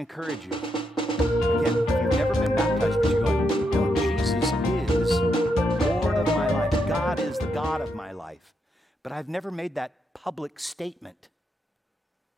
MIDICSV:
0, 0, Header, 1, 7, 480
1, 0, Start_track
1, 0, Tempo, 461184
1, 1240, Time_signature, 4, 2, 24, 8
1, 11394, End_track
2, 0, Start_track
2, 0, Title_t, "Tonewheel organ"
2, 0, Program_c, 0, 16
2, 1248, Note_on_c, 0, 70, 95
2, 1973, Note_on_c, 0, 72, 86
2, 1985, Note_off_c, 0, 70, 0
2, 2450, Note_off_c, 0, 72, 0
2, 2462, Note_on_c, 0, 72, 92
2, 2934, Note_on_c, 0, 70, 91
2, 2944, Note_off_c, 0, 72, 0
2, 3419, Note_off_c, 0, 70, 0
2, 3425, Note_on_c, 0, 67, 78
2, 4328, Note_off_c, 0, 67, 0
2, 5087, Note_on_c, 0, 70, 86
2, 5808, Note_on_c, 0, 72, 85
2, 5820, Note_off_c, 0, 70, 0
2, 6023, Note_off_c, 0, 72, 0
2, 6052, Note_on_c, 0, 74, 98
2, 6155, Note_off_c, 0, 74, 0
2, 6302, Note_on_c, 0, 75, 100
2, 6775, Note_on_c, 0, 74, 108
2, 6780, Note_off_c, 0, 75, 0
2, 7250, Note_on_c, 0, 72, 93
2, 7257, Note_off_c, 0, 74, 0
2, 7724, Note_on_c, 0, 70, 81
2, 7734, Note_off_c, 0, 72, 0
2, 8396, Note_off_c, 0, 70, 0
2, 11394, End_track
3, 0, Start_track
3, 0, Title_t, "Reed electric piano"
3, 0, Program_c, 1, 4
3, 1227, Note_on_c, 1, 58, 60
3, 1232, Note_on_c, 1, 62, 54
3, 1238, Note_on_c, 1, 65, 56
3, 1246, Note_on_c, 1, 70, 67
3, 1460, Note_off_c, 1, 58, 0
3, 1462, Note_off_c, 1, 62, 0
3, 1465, Note_off_c, 1, 65, 0
3, 1469, Note_off_c, 1, 70, 0
3, 1593, Note_on_c, 1, 58, 67
3, 1602, Note_on_c, 1, 62, 56
3, 1610, Note_on_c, 1, 65, 58
3, 1619, Note_on_c, 1, 70, 66
3, 1822, Note_off_c, 1, 58, 0
3, 1827, Note_off_c, 1, 62, 0
3, 1831, Note_off_c, 1, 65, 0
3, 1835, Note_off_c, 1, 70, 0
3, 1952, Note_on_c, 1, 58, 73
3, 1960, Note_on_c, 1, 62, 62
3, 1966, Note_on_c, 1, 65, 64
3, 1974, Note_on_c, 1, 70, 73
3, 2195, Note_off_c, 1, 58, 0
3, 2200, Note_off_c, 1, 62, 0
3, 2203, Note_off_c, 1, 65, 0
3, 2207, Note_off_c, 1, 70, 0
3, 2433, Note_on_c, 1, 56, 70
3, 2442, Note_on_c, 1, 60, 62
3, 2447, Note_on_c, 1, 63, 63
3, 2458, Note_on_c, 1, 68, 70
3, 2662, Note_off_c, 1, 56, 0
3, 2666, Note_off_c, 1, 60, 0
3, 2669, Note_off_c, 1, 63, 0
3, 2674, Note_off_c, 1, 68, 0
3, 2789, Note_on_c, 1, 56, 69
3, 2801, Note_on_c, 1, 60, 65
3, 2807, Note_on_c, 1, 63, 60
3, 2810, Note_on_c, 1, 67, 77
3, 3019, Note_off_c, 1, 56, 0
3, 3025, Note_off_c, 1, 60, 0
3, 3028, Note_off_c, 1, 63, 0
3, 3030, Note_off_c, 1, 67, 0
3, 3160, Note_on_c, 1, 55, 64
3, 3166, Note_on_c, 1, 58, 60
3, 3170, Note_on_c, 1, 62, 62
3, 3178, Note_on_c, 1, 67, 72
3, 3384, Note_off_c, 1, 55, 0
3, 3387, Note_off_c, 1, 58, 0
3, 3390, Note_off_c, 1, 62, 0
3, 3394, Note_off_c, 1, 67, 0
3, 3511, Note_on_c, 1, 55, 66
3, 3516, Note_on_c, 1, 58, 64
3, 3524, Note_on_c, 1, 62, 58
3, 3531, Note_on_c, 1, 67, 73
3, 3740, Note_off_c, 1, 55, 0
3, 3742, Note_off_c, 1, 58, 0
3, 3746, Note_off_c, 1, 62, 0
3, 3749, Note_off_c, 1, 67, 0
3, 3872, Note_on_c, 1, 55, 66
3, 3883, Note_on_c, 1, 58, 66
3, 3885, Note_on_c, 1, 62, 65
3, 3894, Note_on_c, 1, 70, 76
3, 4114, Note_off_c, 1, 55, 0
3, 4119, Note_off_c, 1, 58, 0
3, 4120, Note_off_c, 1, 62, 0
3, 4124, Note_off_c, 1, 70, 0
3, 4349, Note_on_c, 1, 55, 84
3, 4354, Note_on_c, 1, 58, 79
3, 4361, Note_on_c, 1, 63, 76
3, 4368, Note_on_c, 1, 65, 89
3, 4577, Note_off_c, 1, 55, 0
3, 4580, Note_off_c, 1, 58, 0
3, 4583, Note_off_c, 1, 63, 0
3, 4587, Note_off_c, 1, 65, 0
3, 4701, Note_on_c, 1, 55, 81
3, 4706, Note_on_c, 1, 58, 78
3, 4713, Note_on_c, 1, 63, 81
3, 4721, Note_on_c, 1, 65, 95
3, 4933, Note_off_c, 1, 55, 0
3, 4935, Note_off_c, 1, 58, 0
3, 4939, Note_off_c, 1, 63, 0
3, 4943, Note_off_c, 1, 65, 0
3, 5066, Note_on_c, 1, 53, 68
3, 5072, Note_on_c, 1, 58, 54
3, 5081, Note_on_c, 1, 62, 55
3, 5086, Note_on_c, 1, 65, 72
3, 5295, Note_off_c, 1, 53, 0
3, 5298, Note_off_c, 1, 58, 0
3, 5302, Note_off_c, 1, 62, 0
3, 5305, Note_off_c, 1, 65, 0
3, 5428, Note_on_c, 1, 53, 67
3, 5433, Note_on_c, 1, 58, 60
3, 5439, Note_on_c, 1, 62, 64
3, 5445, Note_on_c, 1, 65, 73
3, 5656, Note_off_c, 1, 53, 0
3, 5659, Note_off_c, 1, 58, 0
3, 5661, Note_off_c, 1, 62, 0
3, 5664, Note_off_c, 1, 65, 0
3, 5783, Note_on_c, 1, 53, 71
3, 5787, Note_on_c, 1, 58, 68
3, 5797, Note_on_c, 1, 62, 65
3, 5802, Note_on_c, 1, 65, 76
3, 6027, Note_off_c, 1, 53, 0
3, 6029, Note_off_c, 1, 58, 0
3, 6034, Note_off_c, 1, 62, 0
3, 6037, Note_off_c, 1, 65, 0
3, 6266, Note_on_c, 1, 60, 60
3, 6267, Note_on_c, 1, 56, 65
3, 6276, Note_on_c, 1, 63, 58
3, 6285, Note_on_c, 1, 68, 74
3, 6494, Note_off_c, 1, 60, 0
3, 6495, Note_off_c, 1, 56, 0
3, 6499, Note_off_c, 1, 63, 0
3, 6504, Note_off_c, 1, 68, 0
3, 6622, Note_on_c, 1, 56, 66
3, 6631, Note_on_c, 1, 60, 65
3, 6633, Note_on_c, 1, 63, 62
3, 6637, Note_on_c, 1, 68, 72
3, 6852, Note_off_c, 1, 56, 0
3, 6856, Note_off_c, 1, 60, 0
3, 6858, Note_off_c, 1, 63, 0
3, 6860, Note_off_c, 1, 68, 0
3, 6988, Note_on_c, 1, 55, 63
3, 6995, Note_on_c, 1, 58, 53
3, 6999, Note_on_c, 1, 62, 58
3, 7006, Note_on_c, 1, 67, 67
3, 7215, Note_off_c, 1, 55, 0
3, 7219, Note_off_c, 1, 58, 0
3, 7221, Note_off_c, 1, 62, 0
3, 7224, Note_off_c, 1, 67, 0
3, 7344, Note_on_c, 1, 55, 69
3, 7348, Note_on_c, 1, 58, 60
3, 7359, Note_on_c, 1, 62, 60
3, 7364, Note_on_c, 1, 67, 74
3, 7573, Note_off_c, 1, 55, 0
3, 7575, Note_off_c, 1, 58, 0
3, 7581, Note_off_c, 1, 62, 0
3, 7583, Note_off_c, 1, 67, 0
3, 7703, Note_on_c, 1, 55, 72
3, 7710, Note_on_c, 1, 58, 66
3, 7718, Note_on_c, 1, 62, 65
3, 7722, Note_on_c, 1, 65, 81
3, 7947, Note_off_c, 1, 55, 0
3, 7950, Note_off_c, 1, 58, 0
3, 7955, Note_off_c, 1, 62, 0
3, 7956, Note_off_c, 1, 65, 0
3, 8178, Note_on_c, 1, 55, 67
3, 8186, Note_on_c, 1, 58, 58
3, 8190, Note_on_c, 1, 63, 66
3, 8198, Note_on_c, 1, 65, 69
3, 8411, Note_off_c, 1, 55, 0
3, 8415, Note_off_c, 1, 58, 0
3, 8417, Note_off_c, 1, 63, 0
3, 8421, Note_off_c, 1, 65, 0
3, 8534, Note_on_c, 1, 55, 83
3, 8539, Note_on_c, 1, 58, 73
3, 8548, Note_on_c, 1, 63, 71
3, 8555, Note_on_c, 1, 65, 93
3, 8769, Note_off_c, 1, 55, 0
3, 8771, Note_off_c, 1, 58, 0
3, 8776, Note_off_c, 1, 63, 0
3, 8779, Note_off_c, 1, 65, 0
3, 11394, End_track
4, 0, Start_track
4, 0, Title_t, "Clean electric guitar"
4, 0, Program_c, 2, 27
4, 1473, Note_on_c, 2, 65, 78
4, 1626, Note_off_c, 2, 65, 0
4, 1950, Note_on_c, 2, 62, 81
4, 2104, Note_off_c, 2, 62, 0
4, 2192, Note_on_c, 2, 60, 74
4, 2646, Note_off_c, 2, 60, 0
4, 2674, Note_on_c, 2, 63, 71
4, 2826, Note_off_c, 2, 63, 0
4, 2909, Note_on_c, 2, 60, 69
4, 3063, Note_off_c, 2, 60, 0
4, 3394, Note_on_c, 2, 62, 80
4, 3545, Note_off_c, 2, 62, 0
4, 3873, Note_on_c, 2, 60, 83
4, 4025, Note_off_c, 2, 60, 0
4, 4113, Note_on_c, 2, 58, 76
4, 4564, Note_off_c, 2, 58, 0
4, 4592, Note_on_c, 2, 63, 76
4, 4743, Note_off_c, 2, 63, 0
4, 4828, Note_on_c, 2, 60, 71
4, 4980, Note_off_c, 2, 60, 0
4, 5316, Note_on_c, 2, 65, 80
4, 5466, Note_off_c, 2, 65, 0
4, 5798, Note_on_c, 2, 62, 81
4, 5947, Note_off_c, 2, 62, 0
4, 6030, Note_on_c, 2, 60, 70
4, 6481, Note_off_c, 2, 60, 0
4, 6513, Note_on_c, 2, 63, 73
4, 6663, Note_off_c, 2, 63, 0
4, 6749, Note_on_c, 2, 60, 70
4, 6901, Note_off_c, 2, 60, 0
4, 7222, Note_on_c, 2, 62, 79
4, 7376, Note_off_c, 2, 62, 0
4, 7700, Note_on_c, 2, 60, 78
4, 7855, Note_off_c, 2, 60, 0
4, 7948, Note_on_c, 2, 58, 71
4, 8401, Note_off_c, 2, 58, 0
4, 8426, Note_on_c, 2, 63, 73
4, 8579, Note_off_c, 2, 63, 0
4, 8666, Note_on_c, 2, 60, 74
4, 8819, Note_off_c, 2, 60, 0
4, 11394, End_track
5, 0, Start_track
5, 0, Title_t, "Fingered electric bass"
5, 0, Program_c, 3, 33
5, 1237, Note_on_c, 3, 34, 84
5, 1476, Note_on_c, 3, 41, 77
5, 1491, Note_off_c, 3, 34, 0
5, 1671, Note_off_c, 3, 41, 0
5, 1714, Note_on_c, 3, 46, 82
5, 1910, Note_off_c, 3, 46, 0
5, 1962, Note_on_c, 3, 41, 76
5, 2154, Note_off_c, 3, 41, 0
5, 2202, Note_on_c, 3, 32, 88
5, 2395, Note_off_c, 3, 32, 0
5, 2433, Note_on_c, 3, 32, 76
5, 2629, Note_off_c, 3, 32, 0
5, 2670, Note_on_c, 3, 33, 81
5, 2867, Note_off_c, 3, 33, 0
5, 2914, Note_on_c, 3, 32, 83
5, 3109, Note_off_c, 3, 32, 0
5, 3154, Note_on_c, 3, 31, 92
5, 3394, Note_off_c, 3, 31, 0
5, 3394, Note_on_c, 3, 38, 74
5, 3589, Note_off_c, 3, 38, 0
5, 3878, Note_on_c, 3, 43, 76
5, 4070, Note_off_c, 3, 43, 0
5, 4118, Note_on_c, 3, 39, 91
5, 4310, Note_off_c, 3, 39, 0
5, 4350, Note_on_c, 3, 31, 81
5, 4545, Note_off_c, 3, 31, 0
5, 4598, Note_on_c, 3, 36, 91
5, 4790, Note_off_c, 3, 36, 0
5, 4834, Note_on_c, 3, 35, 81
5, 5027, Note_off_c, 3, 35, 0
5, 5075, Note_on_c, 3, 34, 93
5, 5267, Note_off_c, 3, 34, 0
5, 5312, Note_on_c, 3, 41, 83
5, 5505, Note_off_c, 3, 41, 0
5, 5793, Note_on_c, 3, 34, 78
5, 5986, Note_off_c, 3, 34, 0
5, 6031, Note_on_c, 3, 32, 88
5, 6225, Note_off_c, 3, 32, 0
5, 6261, Note_on_c, 3, 31, 72
5, 6459, Note_off_c, 3, 31, 0
5, 6515, Note_on_c, 3, 33, 89
5, 6706, Note_off_c, 3, 33, 0
5, 6752, Note_on_c, 3, 32, 80
5, 6945, Note_off_c, 3, 32, 0
5, 6989, Note_on_c, 3, 31, 95
5, 7183, Note_off_c, 3, 31, 0
5, 7232, Note_on_c, 3, 38, 86
5, 7425, Note_off_c, 3, 38, 0
5, 7708, Note_on_c, 3, 43, 79
5, 7903, Note_off_c, 3, 43, 0
5, 7949, Note_on_c, 3, 39, 82
5, 8144, Note_off_c, 3, 39, 0
5, 8180, Note_on_c, 3, 31, 69
5, 8572, Note_off_c, 3, 31, 0
5, 8664, Note_on_c, 3, 31, 73
5, 8861, Note_off_c, 3, 31, 0
5, 11394, End_track
6, 0, Start_track
6, 0, Title_t, "Muted fingered electric bass strokes"
6, 3761, Note_on_c, 9, 29, 43
6, 3865, Note_off_c, 9, 29, 0
6, 5672, Note_on_c, 9, 29, 43
6, 5776, Note_off_c, 9, 29, 0
6, 7589, Note_on_c, 9, 29, 43
6, 7693, Note_off_c, 9, 29, 0
6, 11394, End_track
7, 0, Start_track
7, 0, Title_t, "Drums"
7, 292, Note_on_c, 9, 38, 52
7, 396, Note_off_c, 9, 38, 0
7, 530, Note_on_c, 9, 38, 66
7, 635, Note_off_c, 9, 38, 0
7, 652, Note_on_c, 9, 38, 60
7, 756, Note_off_c, 9, 38, 0
7, 769, Note_on_c, 9, 38, 82
7, 874, Note_off_c, 9, 38, 0
7, 1011, Note_on_c, 9, 38, 92
7, 1115, Note_off_c, 9, 38, 0
7, 1130, Note_on_c, 9, 38, 89
7, 1234, Note_off_c, 9, 38, 0
7, 1239, Note_on_c, 9, 49, 79
7, 1240, Note_on_c, 9, 36, 99
7, 1244, Note_on_c, 9, 64, 58
7, 1248, Note_on_c, 9, 38, 83
7, 1343, Note_off_c, 9, 49, 0
7, 1344, Note_off_c, 9, 36, 0
7, 1348, Note_off_c, 9, 64, 0
7, 1352, Note_off_c, 9, 38, 0
7, 1477, Note_on_c, 9, 36, 72
7, 1480, Note_on_c, 9, 42, 66
7, 1482, Note_on_c, 9, 62, 31
7, 1482, Note_on_c, 9, 63, 68
7, 1581, Note_off_c, 9, 36, 0
7, 1584, Note_off_c, 9, 42, 0
7, 1586, Note_off_c, 9, 62, 0
7, 1586, Note_off_c, 9, 63, 0
7, 1603, Note_on_c, 9, 63, 68
7, 1708, Note_off_c, 9, 63, 0
7, 1720, Note_on_c, 9, 42, 75
7, 1723, Note_on_c, 9, 62, 34
7, 1728, Note_on_c, 9, 38, 102
7, 1824, Note_off_c, 9, 42, 0
7, 1827, Note_off_c, 9, 62, 0
7, 1832, Note_off_c, 9, 38, 0
7, 1837, Note_on_c, 9, 64, 64
7, 1941, Note_off_c, 9, 64, 0
7, 1960, Note_on_c, 9, 62, 31
7, 1960, Note_on_c, 9, 63, 64
7, 1961, Note_on_c, 9, 36, 82
7, 1963, Note_on_c, 9, 42, 63
7, 2064, Note_off_c, 9, 62, 0
7, 2064, Note_off_c, 9, 63, 0
7, 2065, Note_off_c, 9, 36, 0
7, 2067, Note_off_c, 9, 42, 0
7, 2201, Note_on_c, 9, 36, 90
7, 2204, Note_on_c, 9, 42, 78
7, 2207, Note_on_c, 9, 38, 102
7, 2207, Note_on_c, 9, 62, 29
7, 2207, Note_on_c, 9, 63, 46
7, 2207, Note_on_c, 9, 64, 64
7, 2305, Note_off_c, 9, 36, 0
7, 2308, Note_off_c, 9, 42, 0
7, 2311, Note_off_c, 9, 38, 0
7, 2311, Note_off_c, 9, 62, 0
7, 2311, Note_off_c, 9, 63, 0
7, 2311, Note_off_c, 9, 64, 0
7, 2432, Note_on_c, 9, 36, 75
7, 2437, Note_on_c, 9, 42, 69
7, 2447, Note_on_c, 9, 62, 24
7, 2536, Note_off_c, 9, 36, 0
7, 2541, Note_off_c, 9, 42, 0
7, 2551, Note_off_c, 9, 62, 0
7, 2684, Note_on_c, 9, 42, 81
7, 2689, Note_on_c, 9, 62, 31
7, 2691, Note_on_c, 9, 38, 113
7, 2788, Note_off_c, 9, 42, 0
7, 2793, Note_off_c, 9, 62, 0
7, 2795, Note_off_c, 9, 38, 0
7, 2917, Note_on_c, 9, 42, 58
7, 2931, Note_on_c, 9, 62, 30
7, 2931, Note_on_c, 9, 63, 64
7, 3021, Note_off_c, 9, 42, 0
7, 3035, Note_off_c, 9, 62, 0
7, 3035, Note_off_c, 9, 63, 0
7, 3155, Note_on_c, 9, 42, 66
7, 3157, Note_on_c, 9, 36, 100
7, 3163, Note_on_c, 9, 38, 84
7, 3166, Note_on_c, 9, 64, 63
7, 3259, Note_off_c, 9, 42, 0
7, 3261, Note_off_c, 9, 36, 0
7, 3267, Note_off_c, 9, 38, 0
7, 3270, Note_off_c, 9, 64, 0
7, 3394, Note_on_c, 9, 36, 71
7, 3395, Note_on_c, 9, 42, 66
7, 3405, Note_on_c, 9, 62, 30
7, 3405, Note_on_c, 9, 63, 71
7, 3498, Note_off_c, 9, 36, 0
7, 3499, Note_off_c, 9, 42, 0
7, 3509, Note_off_c, 9, 62, 0
7, 3509, Note_off_c, 9, 63, 0
7, 3525, Note_on_c, 9, 63, 67
7, 3629, Note_off_c, 9, 63, 0
7, 3631, Note_on_c, 9, 42, 78
7, 3640, Note_on_c, 9, 38, 102
7, 3644, Note_on_c, 9, 62, 33
7, 3736, Note_off_c, 9, 42, 0
7, 3744, Note_off_c, 9, 38, 0
7, 3749, Note_off_c, 9, 62, 0
7, 3759, Note_on_c, 9, 64, 59
7, 3863, Note_off_c, 9, 64, 0
7, 3875, Note_on_c, 9, 42, 63
7, 3875, Note_on_c, 9, 62, 28
7, 3875, Note_on_c, 9, 63, 69
7, 3878, Note_on_c, 9, 36, 81
7, 3979, Note_off_c, 9, 42, 0
7, 3979, Note_off_c, 9, 62, 0
7, 3979, Note_off_c, 9, 63, 0
7, 3982, Note_off_c, 9, 36, 0
7, 4117, Note_on_c, 9, 63, 47
7, 4117, Note_on_c, 9, 64, 64
7, 4120, Note_on_c, 9, 36, 78
7, 4124, Note_on_c, 9, 42, 84
7, 4127, Note_on_c, 9, 38, 98
7, 4221, Note_off_c, 9, 63, 0
7, 4221, Note_off_c, 9, 64, 0
7, 4224, Note_off_c, 9, 36, 0
7, 4228, Note_off_c, 9, 42, 0
7, 4231, Note_off_c, 9, 38, 0
7, 4349, Note_on_c, 9, 36, 76
7, 4353, Note_on_c, 9, 42, 68
7, 4359, Note_on_c, 9, 62, 26
7, 4453, Note_off_c, 9, 36, 0
7, 4457, Note_off_c, 9, 42, 0
7, 4463, Note_off_c, 9, 62, 0
7, 4597, Note_on_c, 9, 42, 86
7, 4604, Note_on_c, 9, 38, 113
7, 4604, Note_on_c, 9, 62, 33
7, 4701, Note_off_c, 9, 42, 0
7, 4708, Note_off_c, 9, 38, 0
7, 4708, Note_off_c, 9, 62, 0
7, 4834, Note_on_c, 9, 42, 61
7, 4845, Note_on_c, 9, 62, 31
7, 4845, Note_on_c, 9, 63, 69
7, 4938, Note_off_c, 9, 42, 0
7, 4949, Note_off_c, 9, 62, 0
7, 4949, Note_off_c, 9, 63, 0
7, 5073, Note_on_c, 9, 62, 29
7, 5073, Note_on_c, 9, 64, 64
7, 5076, Note_on_c, 9, 36, 106
7, 5081, Note_on_c, 9, 42, 70
7, 5090, Note_on_c, 9, 38, 81
7, 5177, Note_off_c, 9, 62, 0
7, 5177, Note_off_c, 9, 64, 0
7, 5180, Note_off_c, 9, 36, 0
7, 5185, Note_off_c, 9, 42, 0
7, 5194, Note_off_c, 9, 38, 0
7, 5313, Note_on_c, 9, 36, 78
7, 5317, Note_on_c, 9, 42, 63
7, 5318, Note_on_c, 9, 62, 30
7, 5318, Note_on_c, 9, 63, 72
7, 5417, Note_off_c, 9, 36, 0
7, 5421, Note_off_c, 9, 42, 0
7, 5422, Note_off_c, 9, 62, 0
7, 5422, Note_off_c, 9, 63, 0
7, 5443, Note_on_c, 9, 63, 68
7, 5548, Note_off_c, 9, 63, 0
7, 5549, Note_on_c, 9, 42, 78
7, 5558, Note_on_c, 9, 38, 100
7, 5566, Note_on_c, 9, 62, 34
7, 5653, Note_off_c, 9, 42, 0
7, 5662, Note_off_c, 9, 38, 0
7, 5670, Note_off_c, 9, 62, 0
7, 5676, Note_on_c, 9, 64, 65
7, 5780, Note_off_c, 9, 64, 0
7, 5789, Note_on_c, 9, 42, 66
7, 5793, Note_on_c, 9, 36, 83
7, 5799, Note_on_c, 9, 62, 31
7, 5799, Note_on_c, 9, 63, 67
7, 5893, Note_off_c, 9, 42, 0
7, 5897, Note_off_c, 9, 36, 0
7, 5903, Note_off_c, 9, 62, 0
7, 5903, Note_off_c, 9, 63, 0
7, 5921, Note_on_c, 9, 38, 30
7, 6025, Note_off_c, 9, 38, 0
7, 6035, Note_on_c, 9, 36, 85
7, 6040, Note_on_c, 9, 42, 76
7, 6042, Note_on_c, 9, 38, 109
7, 6043, Note_on_c, 9, 62, 28
7, 6043, Note_on_c, 9, 63, 45
7, 6043, Note_on_c, 9, 64, 64
7, 6139, Note_off_c, 9, 36, 0
7, 6144, Note_off_c, 9, 42, 0
7, 6147, Note_off_c, 9, 38, 0
7, 6147, Note_off_c, 9, 62, 0
7, 6147, Note_off_c, 9, 63, 0
7, 6147, Note_off_c, 9, 64, 0
7, 6265, Note_on_c, 9, 36, 73
7, 6268, Note_on_c, 9, 42, 74
7, 6286, Note_on_c, 9, 62, 27
7, 6369, Note_off_c, 9, 36, 0
7, 6372, Note_off_c, 9, 42, 0
7, 6390, Note_off_c, 9, 62, 0
7, 6516, Note_on_c, 9, 42, 93
7, 6523, Note_on_c, 9, 38, 114
7, 6523, Note_on_c, 9, 62, 33
7, 6620, Note_off_c, 9, 42, 0
7, 6627, Note_off_c, 9, 38, 0
7, 6627, Note_off_c, 9, 62, 0
7, 6749, Note_on_c, 9, 42, 59
7, 6761, Note_on_c, 9, 62, 31
7, 6761, Note_on_c, 9, 63, 68
7, 6853, Note_off_c, 9, 42, 0
7, 6865, Note_off_c, 9, 62, 0
7, 6865, Note_off_c, 9, 63, 0
7, 6989, Note_on_c, 9, 36, 95
7, 6991, Note_on_c, 9, 42, 63
7, 6993, Note_on_c, 9, 62, 28
7, 6993, Note_on_c, 9, 64, 63
7, 6999, Note_on_c, 9, 38, 87
7, 7093, Note_off_c, 9, 36, 0
7, 7095, Note_off_c, 9, 42, 0
7, 7097, Note_off_c, 9, 62, 0
7, 7097, Note_off_c, 9, 64, 0
7, 7104, Note_off_c, 9, 38, 0
7, 7230, Note_on_c, 9, 42, 69
7, 7239, Note_on_c, 9, 62, 31
7, 7239, Note_on_c, 9, 63, 71
7, 7334, Note_off_c, 9, 42, 0
7, 7343, Note_off_c, 9, 62, 0
7, 7343, Note_off_c, 9, 63, 0
7, 7363, Note_on_c, 9, 63, 71
7, 7462, Note_on_c, 9, 42, 79
7, 7467, Note_off_c, 9, 63, 0
7, 7470, Note_on_c, 9, 38, 102
7, 7566, Note_off_c, 9, 42, 0
7, 7575, Note_off_c, 9, 38, 0
7, 7589, Note_on_c, 9, 64, 67
7, 7693, Note_off_c, 9, 64, 0
7, 7706, Note_on_c, 9, 42, 67
7, 7707, Note_on_c, 9, 36, 89
7, 7710, Note_on_c, 9, 62, 30
7, 7710, Note_on_c, 9, 63, 68
7, 7810, Note_off_c, 9, 42, 0
7, 7812, Note_off_c, 9, 36, 0
7, 7815, Note_off_c, 9, 62, 0
7, 7815, Note_off_c, 9, 63, 0
7, 7837, Note_on_c, 9, 38, 30
7, 7941, Note_off_c, 9, 38, 0
7, 7949, Note_on_c, 9, 36, 81
7, 7953, Note_on_c, 9, 42, 77
7, 7953, Note_on_c, 9, 63, 42
7, 7953, Note_on_c, 9, 64, 64
7, 7956, Note_on_c, 9, 38, 103
7, 8053, Note_off_c, 9, 36, 0
7, 8057, Note_off_c, 9, 42, 0
7, 8057, Note_off_c, 9, 63, 0
7, 8057, Note_off_c, 9, 64, 0
7, 8060, Note_off_c, 9, 38, 0
7, 8181, Note_on_c, 9, 36, 76
7, 8187, Note_on_c, 9, 42, 77
7, 8193, Note_on_c, 9, 62, 27
7, 8285, Note_off_c, 9, 36, 0
7, 8291, Note_off_c, 9, 42, 0
7, 8297, Note_off_c, 9, 62, 0
7, 8433, Note_on_c, 9, 62, 32
7, 8537, Note_off_c, 9, 62, 0
7, 8673, Note_on_c, 9, 62, 30
7, 8673, Note_on_c, 9, 63, 64
7, 8678, Note_on_c, 9, 38, 84
7, 8777, Note_off_c, 9, 62, 0
7, 8777, Note_off_c, 9, 63, 0
7, 8782, Note_off_c, 9, 38, 0
7, 8796, Note_on_c, 9, 38, 87
7, 8900, Note_off_c, 9, 38, 0
7, 11394, End_track
0, 0, End_of_file